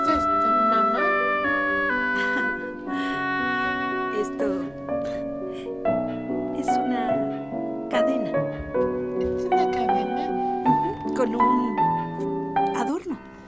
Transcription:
X:1
M:6/8
L:1/16
Q:3/8=48
K:Bm
V:1 name="Oboe"
e4 d2 c2 B2 z2 | F6 z6 | z12 | z12 |
z12 |]
V:2 name="Grand piano"
z12 | z6 c2 d4 | e4 f2 e4 ^d2 | c2 B4 f2 g4 |
a4 b2 a4 g2 |]
V:3 name="Grand piano"
G,, G, B, G, G B G,, G, B, G, =F B | F,, C, B, C F C F,, C, ^A, C F ^A | B,,,2 [B,DF]2 [B,DF]2 C,,2 [^A,CE]2 [A,CE]2 | D,,2 [F,B,F]2 [F,B,F]2 [F,B,F]2 [F,B,F]2 [F,B,F]2 |
D,,2 [A,DF]2 [A,DF]2 E,,2 [G,CG]2 [G,CG]2 |]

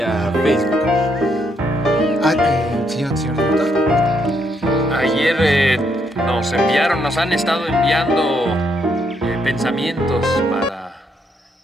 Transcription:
X:1
M:4/4
L:1/8
Q:"Swing" 1/4=158
K:Fm
V:1 name="Grand piano"
z [CGAc] [EBce] [EBce] [FBcf]2 z2 | z [=DAB=d] [Ee] [Ee] [FBdf]2 z2 | z [=DGB=d] [EGBe] [EGBe] [Ff]2 z2 | [=D=AB=d]2 [=EBc=e]2 z4 |
[Fc=df]2 [Gcdg]2 z4 | [Ff]2 [G=deg]2 z4 | z4 A c B d |]
V:2 name="Grand piano"
F,,2 [A,B,EFG] z C,,2 [A,B,EFG] z | [B,,,=D,]2 [A,B,=D] z F,,,2 [A,B,D] z | E,,2 [G,=DE] z [B,,,=D,]2 [G,DE] z | [C,,=E,]2 [=A,B,C=D=E] z [G,,,G,,]2 [A,B,CDE] z |
F,,2 [G,=A,=DF] z C,,2 [G,A,DF] z | C,,2 [B,C=DE] z F,,2 [_G,=A,EF] z | [B,,,B,,]2 [A,B,CD] z F,,,2 [A,B,CD] z |]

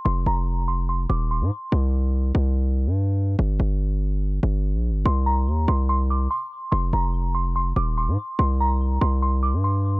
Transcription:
X:1
M:4/4
L:1/16
Q:1/4=144
K:Cm
V:1 name="Synth bell"
c'2 b4 c'2 c'2 d'2 c'4 | z16 | z16 | c'2 b4 c'2 c'2 d'2 c'4 |
c'2 b4 c'2 c'2 d'2 c'4 | c'2 b4 c'2 c'2 d'2 c'4 |]
V:2 name="808-style bass" clef=bass
F,,,2 F,,,8 E,,,3 A,, z2 | C,,6 C,,4- C,, G,,4- G,, | G,,,2 G,,,8 G,,,3 B,,,3/2 G,,,3/2 | C,,4 E,,2 C,,6 z4 |
F,,,2 F,,,8 E,,,3 A,, z2 | C,,6 C,,4- C,, G,,4- G,, |]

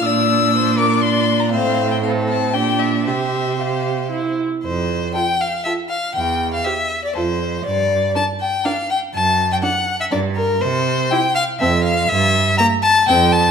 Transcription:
X:1
M:3/4
L:1/16
Q:1/4=121
K:F
V:1 name="Violin"
d4 c2 B2 d4 | c4 A4 G4 | c8- c2 z2 | c4 g2 f2 e2 f2 |
g3 f e3 d c4 | d4 a2 g2 f2 g2 | a3 g ^f3 e d2 B2 | c4 g2 f2 e2 f2 |
e4 b2 a2 g2 a2 |]
V:2 name="Violin"
e'6 d'2 c'3 b | f3 g f2 a2 g2 e2 | e4 f4 z4 | z4 A4 A4 |
z4 c4 A4 | z4 B4 B4 | z4 A4 B4 | z4 G4 A4 |
z4 B4 A4 |]
V:3 name="Viola"
D12 | C4 C4 D4 | G4 G4 E2 z2 | z4 F4 F4 |
z4 G4 F4 | z4 D4 D4 | z4 D4 D4 | z4 E4 C4 |
z4 B,4 C4 |]
V:4 name="Cello" clef=bass
B,,12 | A,,8 B,,4 | C,8- C,2 z2 | F,,4 z8 |
E,,4 z4 F,,4 | G,,4 z8 | ^F,,4 z4 G,,4 | C,4 z4 F,,4 |
G,,4 z4 F,,4 |]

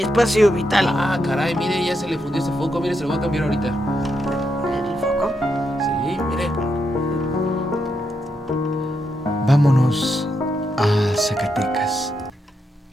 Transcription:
X:1
M:4/4
L:1/16
Q:1/4=78
K:Db
V:1 name="Grand piano"
z16 | z8 z2 d e f2 a2 | z16 | z8 z2 e f g a3 |]
V:2 name="Grand piano" clef=bass
D,,2 A,,2 D,2 F,2 A,4 D,4 | D,,2 A,,2 D,2 D2 F4 D,4 | E,,2 B,,2 E,2 G,2 B,4 E,4 | A,,2 E,2 C2 E2 A4 C4 |]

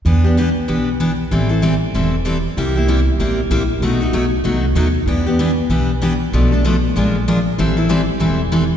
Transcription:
X:1
M:4/4
L:1/8
Q:"Swing" 1/4=191
K:Em
V:1 name="Steel-string acoustic guitar"
[E,B,DG] [B,DG] [E,B,DG] z [E,B,DG] z [E,B,DG] z | [E,G,CEA] [CEA] [E,G,CEA] z [E,G,CEA] z [E,G,CEA] z | [C,G,_B,EG] [B,EG] [C,G,B,EG] z [C,G,B,EG] z [C,G,B,EG] z | [B,,F,A,^DF] [A,DF] [B,,F,A,DF] z [B,,F,A,DF] z [B,,F,A,DF] z |
[E,B,DG] [B,DG] [E,B,DG] z [E,B,DG] z [E,B,DG] z | [B,,=F,A,DA] [A,DA] [B,,F,A,DA] z [^E,^G,D^E^A] z [E,G,DEA] z | [E,G,CEA] [CEA] [E,G,CEA] z [E,G,CEA] z [E,G,CEA] z |]
V:2 name="Upright bass" clef=bass
E,,4 B,,,4 | A,,,4 E,,,4 | C,,4 A,,,2 _B,,,2 | B,,,2 B,,,2 C,,2 ^D,,2 |
E,,4 B,,,4 | B,,,4 ^A,,,4 | A,,,4 E,,,4 |]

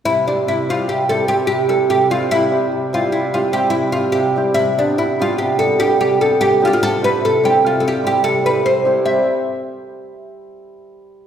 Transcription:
X:1
M:11/8
L:1/16
Q:1/4=147
K:C
V:1 name="Oud"
E2 D2 E2 F2 G2 A2 G2 G2 A2 G2 F2 | E6 F2 E2 F2 G2 E2 F2 G4 | E2 D2 E2 F2 G2 A2 G2 G2 A2 G2 F/2 G/2 F | A2 B2 A2 G2 F3/2 A/2 G2 G2 A2 B2 c4 |
e2 z16 z4 |]
V:2 name="Hammered dulcimer"
z2 [G,CEG]2 z2 [G,CEG]2 z2 [G,CEG]2 [G,CEG]2 z2 [G,CEG]2 z2 [G,CEG]2 | z2 [G,CEG]2 z2 [G,CEG]2 z2 [G,CEG]2 [G,CEG]2 z2 [G,CEG]2 z2 [G,CEG]2 | z2 [G,B,DG]2 z2 [G,B,DG]2 z2 [G,B,DG]2 [G,B,DG]2 z2 [G,B,DG]2 z2 [G,B,DG]2 | z2 [G,CEG]2 z2 [G,CEG]2 z2 [G,CEG]2 [G,CEG]2 z2 [G,CEG]2 z2 [G,CEG]2 |
[G,CEG]2 z16 z4 |]
V:3 name="Hammered dulcimer" clef=bass
C,4 C,4 C,4 z2 C,4 C,4 | C,4 C,4 C,4 z2 C,4 C,4 | C,4 C,4 C,4 z2 C,4 C,4 | C,4 C,4 C,4 z2 C,4 C,4 |
z16 z6 |]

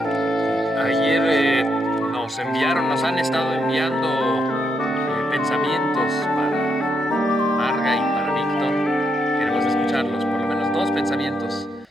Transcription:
X:1
M:4/4
L:1/16
Q:1/4=102
K:Aphr
V:1 name="Flute"
f4 e4- e f g a b ^c' b g | [K:Gm] a c' b2 a2 g2 a2 b2 c'2 e'2 | d' e' d'2 c'2 b2 c'2 a2 ^f2 a2 | b d' c'2 b a g2 b2 f2 ^f g f2 |
^f3 z g8 z4 |]
V:2 name="Oboe"
A4 A8- A2 z2 | [K:Gm] c2 A2 c2 A2 c2 A2 c2 A2 | ^F2 A2 F2 A2 F2 A2 F2 A2 | G4 G4 G4 A4 |
G4 G8- G2 z2 |]
V:3 name="Clarinet"
^C4 C8- C2 z2 | [K:Gm] C2 A,2 C2 A,2 C2 A,2 C2 A,2 | C2 D2 C2 D2 C2 D2 C2 D2 | B,4 B,2 C2 D4 D4 |
D4 D8- D2 z2 |]
V:4 name="French horn" clef=bass
E,4 E,8- E,2 z2 | [K:Gm] C,2 E,2 C,2 E,2 C,2 E,2 C,2 E,2 | A,2 ^F,2 A,2 F,2 A,2 F,2 A,2 F,2 | G,4 G,4 G,4 C4 |
B,4 B,8- B,2 z2 |]
V:5 name="Bassoon" clef=bass
A,,12- A,,2 z2 | [K:Gm] C,16 | D,16 | E,8 D,8 |
G,,12- G,,2 z2 |]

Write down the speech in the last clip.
¿quiere- Ayer eh, nos enviaron, nos han estado enviando eh, pensamientos para Marga y para Víctor. Queremos escucharlos, por lo menos dos pensamientos